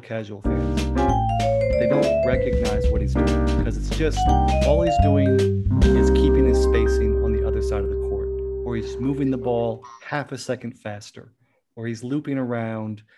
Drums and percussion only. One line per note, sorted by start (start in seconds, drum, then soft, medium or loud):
0.45 brush sweep soft
0.45 kick soft
0.77 snare soft
0.77 hi-hat pedal medium
0.97 snare soft
1.08 brush sweep soft
1.08 kick soft
1.39 snare medium
1.39 hi-hat pedal soft
1.71 brush sweep soft
1.71 kick soft
2.02 snare medium
2.02 hi-hat pedal medium
2.33 brush sweep soft
2.33 kick soft
2.53 kick medium
2.65 snare medium
2.65 hi-hat pedal medium
2.84 snare soft
2.95 brush sweep soft
2.95 kick soft
3.27 snare medium
3.27 hi-hat pedal soft
3.47 snare soft
3.59 brush sweep soft
3.59 kick soft
3.91 snare medium
3.91 hi-hat pedal medium
4.13 snare soft
4.25 brush sweep soft
4.25 kick soft
4.48 snare soft
4.61 snare medium
4.61 hi-hat pedal medium
4.99 brush sweep soft
4.99 kick soft
5.38 snare medium
5.38 hi-hat pedal medium
5.82 kick medium
5.82 snare medium
5.82 open hi-hat medium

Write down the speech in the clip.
casual fans, they don't recognize what he's doing because it's just all he's doing is keeping his spacing on the other side of the court, or he's moving the ball half a second faster, or he's looping around